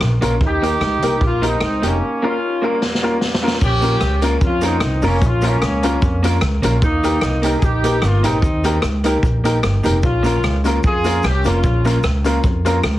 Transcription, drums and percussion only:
0.01 cross-stick
0.22 closed hi-hat
0.41 kick
0.63 closed hi-hat
0.81 cross-stick
1.02 closed hi-hat
1.21 kick
1.43 closed hi-hat
1.61 cross-stick
1.83 closed hi-hat
2.82 snare
2.95 snare
3.21 snare
3.34 snare
3.48 snare
3.61 kick, crash, cabasa
3.82 closed hi-hat, cabasa
4.01 cross-stick, cabasa
4.22 closed hi-hat, cabasa
4.41 kick, cabasa
4.61 closed hi-hat, cabasa
4.80 cross-stick, cabasa
5.02 open hi-hat, cabasa
5.21 kick, hi-hat pedal, cabasa
5.42 closed hi-hat, cabasa
5.62 cross-stick, cabasa
5.83 closed hi-hat, cabasa
6.02 kick, cabasa
6.24 closed hi-hat, cabasa
6.41 cross-stick, cabasa
6.63 closed hi-hat, cabasa
6.82 kick, cabasa
7.04 closed hi-hat, cabasa
7.21 cross-stick, cabasa
7.43 closed hi-hat, cabasa
7.62 kick, cabasa
7.84 closed hi-hat, cabasa
8.02 cross-stick, cabasa
8.24 closed hi-hat, cabasa
8.43 kick, cabasa
8.64 closed hi-hat, cabasa
8.82 cross-stick, cabasa
9.04 closed hi-hat, cabasa
9.23 kick, cabasa
9.45 closed hi-hat, cabasa
9.63 cross-stick, cabasa
9.83 closed hi-hat, cabasa
10.03 kick, cabasa
10.24 closed hi-hat, cabasa
10.43 cross-stick, cabasa
10.64 closed hi-hat, cabasa
10.83 kick, cabasa
11.04 closed hi-hat, cabasa
11.23 cross-stick, cabasa
11.44 closed hi-hat, cabasa
11.63 kick, cabasa
11.85 closed hi-hat, cabasa
12.03 cross-stick, cabasa
12.25 closed hi-hat, cabasa
12.43 kick, cabasa
12.66 closed hi-hat, cabasa
12.83 cross-stick, cabasa

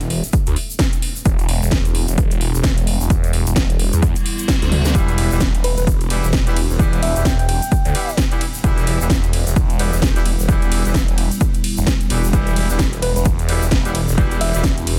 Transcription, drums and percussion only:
0.01 closed hi-hat, shaker
0.10 open hi-hat
0.24 closed hi-hat, shaker
0.32 kick, closed hi-hat, shaker
0.46 closed hi-hat, shaker
0.56 open hi-hat
0.70 shaker
0.79 kick, snare, closed hi-hat, shaker
0.93 closed hi-hat, shaker
1.02 open hi-hat
1.16 shaker
1.25 kick, closed hi-hat, shaker
1.39 closed hi-hat, shaker
1.49 open hi-hat
1.63 shaker
1.71 kick, snare, closed hi-hat, shaker
1.85 closed hi-hat, shaker
1.95 open hi-hat
2.08 closed hi-hat, shaker
2.18 kick, closed hi-hat, shaker
2.31 closed hi-hat, shaker
2.41 open hi-hat
2.55 shaker
2.63 kick, snare, closed hi-hat, shaker
2.78 closed hi-hat, shaker
2.87 open hi-hat
3.00 shaker
3.10 kick, closed hi-hat, shaker
3.24 closed hi-hat, shaker
3.33 open hi-hat
3.47 closed hi-hat, shaker
3.56 kick, snare, closed hi-hat, shaker
3.70 closed hi-hat, shaker
3.79 open hi-hat
3.93 closed hi-hat, shaker
4.02 kick, closed hi-hat, shaker
4.15 closed hi-hat, shaker
4.26 open hi-hat
4.39 closed hi-hat, shaker
4.48 kick, snare, closed hi-hat, shaker
4.62 snare, closed hi-hat, shaker
4.72 open hi-hat, mid tom
4.85 snare, closed hi-hat, shaker
4.95 kick, closed hi-hat, shaker
5.08 closed hi-hat, shaker
5.18 open hi-hat, ride
5.31 shaker
5.40 kick, snare, closed hi-hat, shaker
5.55 closed hi-hat, shaker
5.64 open hi-hat, ride
5.77 closed hi-hat, shaker
5.87 kick, closed hi-hat, shaker
6.01 closed hi-hat, shaker
6.10 open hi-hat, ride
6.24 shaker
6.33 kick, snare, closed hi-hat, shaker
6.47 closed hi-hat, shaker
6.56 open hi-hat, ride
6.70 shaker
6.79 kick, closed hi-hat, shaker
6.93 closed hi-hat, shaker
7.03 open hi-hat, ride
7.16 closed hi-hat, shaker
7.25 kick, snare, closed hi-hat, shaker
7.39 closed hi-hat, shaker
7.49 open hi-hat, ride
7.62 closed hi-hat, shaker
7.72 kick, closed hi-hat, shaker
7.85 closed hi-hat, shaker
7.95 open hi-hat, ride
8.09 shaker
8.17 kick, snare, closed hi-hat, shaker
8.31 closed hi-hat, shaker
8.41 open hi-hat, ride
8.54 shaker
8.64 kick, closed hi-hat, shaker
8.78 closed hi-hat, shaker
8.87 open hi-hat, ride
9.01 shaker
9.10 kick, snare, closed hi-hat, shaker
9.23 closed hi-hat, shaker
9.33 open hi-hat, ride
9.47 closed hi-hat, shaker
9.56 kick, closed hi-hat, shaker
9.70 closed hi-hat, shaker
9.79 open hi-hat, ride
9.93 shaker
10.02 kick, snare, closed hi-hat, shaker
10.16 closed hi-hat, shaker
10.26 open hi-hat, ride
10.39 shaker
10.49 kick, closed hi-hat, shaker
10.62 closed hi-hat, shaker
10.72 open hi-hat, ride
10.85 closed hi-hat, shaker
10.94 kick, snare, closed hi-hat, shaker
11.08 closed hi-hat, shaker
11.18 open hi-hat, ride
11.31 closed hi-hat, shaker
11.40 kick, closed hi-hat, shaker
11.54 closed hi-hat, shaker
11.64 open hi-hat, ride
11.77 shaker
11.87 kick, snare, closed hi-hat, shaker
12.01 closed hi-hat, shaker
12.10 open hi-hat, ride
12.24 shaker
12.33 kick, closed hi-hat, shaker
12.47 closed hi-hat, shaker
12.56 open hi-hat, ride
12.69 shaker
12.79 kick, snare, closed hi-hat, shaker
12.93 closed hi-hat, shaker
13.02 open hi-hat, ride
13.16 closed hi-hat, shaker
13.25 kick, closed hi-hat, shaker
13.39 closed hi-hat, shaker
13.49 open hi-hat, ride
13.62 shaker
13.71 kick, snare, closed hi-hat
13.85 closed hi-hat, shaker
13.95 open hi-hat, ride
14.08 shaker
14.18 kick, closed hi-hat
14.31 closed hi-hat, shaker
14.41 open hi-hat, ride
14.54 closed hi-hat, shaker
14.64 kick, snare, closed hi-hat, shaker
14.78 closed hi-hat, shaker
14.87 open hi-hat, ride

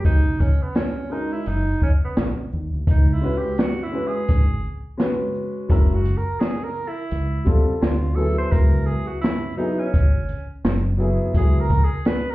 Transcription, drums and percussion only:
0.05 kick, closed hi-hat
0.40 kick, closed hi-hat, shaker
0.75 snare, closed hi-hat
1.11 shaker
1.46 closed hi-hat
1.81 kick, shaker
2.17 snare, closed hi-hat
2.52 shaker
2.87 kick, closed hi-hat
3.23 shaker
3.58 snare, closed hi-hat
3.93 shaker
4.28 kick, closed hi-hat
4.64 shaker
4.99 snare, closed hi-hat
5.34 shaker
5.70 kick, closed hi-hat
6.05 closed hi-hat, shaker
6.40 snare, closed hi-hat
6.76 shaker
7.11 closed hi-hat
7.46 kick, closed hi-hat, shaker
7.82 snare, closed hi-hat
8.17 shaker
8.52 kick, closed hi-hat
8.88 shaker
9.23 snare, closed hi-hat
9.59 shaker
9.94 kick, closed hi-hat
10.29 closed hi-hat, shaker
10.65 snare, closed hi-hat
11.00 shaker
11.34 kick, closed hi-hat
11.70 kick, closed hi-hat, shaker
12.05 snare, closed hi-hat

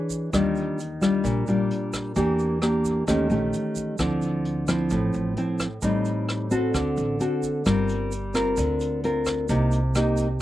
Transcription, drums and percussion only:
0.10 kick, closed hi-hat, shaker
0.33 kick, cross-stick, closed hi-hat, shaker
0.56 closed hi-hat, shaker
0.79 closed hi-hat, shaker
1.02 kick, cross-stick, closed hi-hat, shaker
1.25 kick, closed hi-hat, shaker
1.47 closed hi-hat, shaker
1.71 closed hi-hat
1.93 kick, cross-stick, closed hi-hat, shaker
2.16 kick, closed hi-hat, shaker
2.39 closed hi-hat, shaker
2.62 cross-stick, closed hi-hat, shaker
2.85 kick, closed hi-hat, shaker
3.08 kick, cross-stick, closed hi-hat, shaker
3.30 closed hi-hat, shaker
3.53 closed hi-hat, shaker
3.76 kick, closed hi-hat, shaker
3.98 kick, cross-stick, closed hi-hat, shaker
4.22 closed hi-hat, shaker
4.45 closed hi-hat
4.67 kick, cross-stick, closed hi-hat, shaker
4.90 kick, closed hi-hat, shaker
5.13 closed hi-hat, shaker
5.37 closed hi-hat
5.59 kick, cross-stick, closed hi-hat, shaker
5.82 kick, closed hi-hat, shaker
6.05 closed hi-hat, shaker
6.29 cross-stick, closed hi-hat
6.51 kick, closed hi-hat, shaker
6.74 kick, cross-stick, closed hi-hat, shaker
6.97 closed hi-hat, shaker
7.20 closed hi-hat, shaker
7.43 kick, closed hi-hat, shaker
7.65 kick, cross-stick, closed hi-hat, shaker
7.89 closed hi-hat, shaker
8.12 closed hi-hat, shaker
8.34 kick, cross-stick, closed hi-hat, shaker
8.57 kick, closed hi-hat, shaker
8.80 closed hi-hat, shaker
9.03 closed hi-hat
9.25 kick, cross-stick, closed hi-hat, shaker
9.49 kick, closed hi-hat, shaker
9.72 closed hi-hat, shaker
9.95 cross-stick, closed hi-hat, shaker
10.17 kick, closed hi-hat, shaker

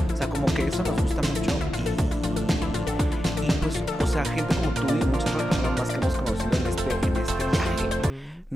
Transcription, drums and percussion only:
0.09 closed hi-hat
0.22 closed hi-hat
0.35 closed hi-hat
0.47 kick, snare, closed hi-hat
0.60 closed hi-hat
0.73 closed hi-hat
0.85 closed hi-hat
0.98 kick, closed hi-hat
1.10 closed hi-hat
1.23 snare, closed hi-hat
1.35 closed hi-hat
1.48 kick, snare, closed hi-hat
1.61 closed hi-hat
1.74 closed hi-hat
1.86 closed hi-hat
1.98 kick, closed hi-hat
2.11 closed hi-hat
2.23 closed hi-hat
2.36 closed hi-hat
2.49 kick, snare, closed hi-hat
2.62 closed hi-hat
2.74 closed hi-hat
2.87 closed hi-hat
2.99 kick, closed hi-hat
3.12 closed hi-hat
3.24 snare, closed hi-hat
3.37 closed hi-hat
3.49 kick, snare, closed hi-hat
3.62 closed hi-hat
3.74 closed hi-hat
3.87 closed hi-hat
4.00 kick, closed hi-hat
4.12 closed hi-hat
4.25 closed hi-hat
4.38 closed hi-hat
4.50 kick, snare, closed hi-hat
4.63 closed hi-hat
4.76 closed hi-hat
4.88 closed hi-hat
5.01 kick, closed hi-hat
5.14 closed hi-hat
5.26 snare, closed hi-hat
5.39 closed hi-hat
5.51 kick, snare, closed hi-hat
5.64 closed hi-hat
5.77 closed hi-hat
5.90 closed hi-hat
6.02 kick, closed hi-hat
6.14 closed hi-hat
6.26 closed hi-hat
6.40 closed hi-hat
6.52 kick, snare, closed hi-hat
6.65 closed hi-hat
6.78 closed hi-hat
6.90 closed hi-hat
7.03 kick, closed hi-hat
7.15 closed hi-hat
7.28 closed hi-hat
7.40 closed hi-hat
7.53 kick, snare, closed hi-hat
7.66 closed hi-hat
7.78 closed hi-hat
7.91 closed hi-hat
8.03 kick, closed hi-hat

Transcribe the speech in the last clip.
O sea, como que eso nos gusta mucho y... Y pues, o sea, gente como tú y muchas otras personas más que hemos conocido en este, en este viaje, Mm.